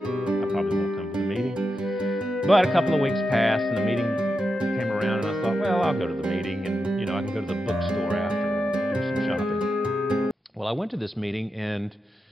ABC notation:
X:1
M:3/4
L:1/16
Q:1/4=70
K:Cm
V:1 name="Clarinet"
G6 z2 =B4 | e6 d2 c4 | B6 z6 | d6 c2 A4 |]
V:2 name="Nylon-string guitar" clef=bass
=B,, [G,D] G, [G,D]2 [G,D] =B, [G,D] G, [G,D] B, [G,D] | C, [G,C] G, [G,C]2 [G,C] C [G,C] G, [G,C] C [G,C] | E, [G,C] G, [G,C]2 [G,C] C [G,C] G, [G,C] C [G,C] | F,, [A,C] A, [A,C]2 [A,C] C, [A,C] A, [A,C] C, [A,C] |]